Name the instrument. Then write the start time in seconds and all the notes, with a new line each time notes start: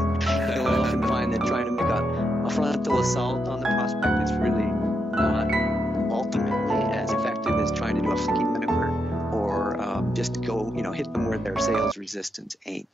grand piano
Already playing: E1 E2 G#3 C#4 C#5 E5 C#6 E6
0.26 G#3 C#4 E5 E6
0.66 D1 D2 D5 D6
1.03 F#3 B3 F#4 C#5 C#6
1.41 F#3 B3 F#4 D5 D6
1.78 E1 E2 C#5 C#6
2.17 G#3 B3 E4
2.55 G#3 B3 E4
2.90 B1 B2 B4 B5
3.29 B3 E4
3.65 G#3 B3 E4 G#5 G#6
4.03 D1 D2 F#5 F#6
4.41 G#3 B3 E4
4.81 G#3 B3 E4
5.13 E6 F#6
5.19 D1 D2 E5
5.49 B5 B6 C#7
5.55 B3 E4
5.95 G#3 B3 E4
6.34 C#1 C#2
6.51 B4 B5
6.70 A3 C#4 E4 A4 A5
7.09 A3 C#4 E4 C#5 C#6
7.46 D1 D2 D5 D6
7.88 F#3 B3 D4
8.06 B4 B5
8.28 F#3 B3 D4 A4 A5
8.68 E1 E2 A4 A5
9.12 E3 B3
9.50 E3 B3 G#4 G#5
9.94 B1 B2
10.33 B3
10.75 E3 B3
11.16 A1
11.56 A3 C#4 C#5 C#6
11.75 D5 D6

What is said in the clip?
You'll often find that trying to make a, a frontal assault on the prospect is really not ultimately as effective as trying to do a flanking maneuver or um, just go, you know, hit them where their sales resistance ain't.